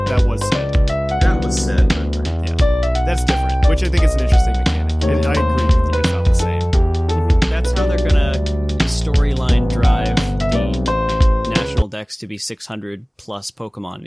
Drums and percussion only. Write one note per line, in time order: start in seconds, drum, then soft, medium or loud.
0.06 snare soft
0.06 closed hi-hat soft
0.18 kick medium
0.18 closed hi-hat medium
0.41 closed hi-hat medium
0.52 snare loud
0.52 closed hi-hat medium
0.73 kick medium
0.73 closed hi-hat soft
0.88 closed hi-hat medium
1.09 closed hi-hat soft
1.21 kick medium
1.21 closed hi-hat medium
1.42 closed hi-hat soft
1.57 closed hi-hat medium
1.78 kick medium
1.78 closed hi-hat soft
1.90 snare loud
1.90 closed hi-hat loud
2.13 closed hi-hat medium
2.25 snare soft
2.25 closed hi-hat medium
2.47 closed hi-hat medium
2.59 kick medium
2.59 closed hi-hat medium
2.83 closed hi-hat soft
2.95 closed hi-hat medium
3.18 closed hi-hat medium
3.28 snare loud
3.28 closed hi-hat loud
3.49 closed hi-hat soft
3.63 kick medium
3.63 closed hi-hat medium
3.85 closed hi-hat medium
3.97 kick medium
3.97 closed hi-hat medium
4.18 closed hi-hat soft
4.32 kick loud
4.32 closed hi-hat medium
4.54 closed hi-hat soft
4.66 snare loud
4.66 closed hi-hat loud
4.89 closed hi-hat medium
5.01 closed hi-hat medium
5.23 closed hi-hat medium
5.35 closed hi-hat medium
5.58 snare soft
5.58 closed hi-hat soft
5.69 kick loud
5.69 closed hi-hat medium
5.93 closed hi-hat medium
6.04 snare loud
6.04 closed hi-hat loud
6.25 kick medium
6.25 closed hi-hat soft
6.39 closed hi-hat medium
6.61 closed hi-hat soft
6.73 kick medium
6.73 closed hi-hat medium
6.95 closed hi-hat soft
7.09 closed hi-hat medium
7.30 kick medium
7.30 closed hi-hat soft
7.42 snare loud
7.42 closed hi-hat loud
7.65 closed hi-hat medium
7.76 snare soft
7.76 closed hi-hat medium
7.98 closed hi-hat medium
8.10 kick medium
8.10 closed hi-hat medium
8.34 closed hi-hat medium
8.46 closed hi-hat medium
8.69 closed hi-hat medium
8.80 snare loud
8.80 closed hi-hat loud
9.01 closed hi-hat soft
9.14 kick medium
9.14 closed hi-hat medium
9.36 closed hi-hat soft
9.49 kick loud
9.49 closed hi-hat medium
9.70 closed hi-hat soft
9.83 kick loud
9.83 closed hi-hat medium
10.06 closed hi-hat medium
10.17 snare loud
10.17 closed hi-hat loud
10.40 closed hi-hat medium
10.52 closed hi-hat medium
10.74 closed hi-hat medium
10.86 closed hi-hat medium
11.09 snare soft
11.09 closed hi-hat medium
11.21 kick loud
11.21 closed hi-hat medium
11.45 closed hi-hat medium
11.55 snare loud
11.55 closed hi-hat loud
11.77 kick medium
11.77 closed hi-hat soft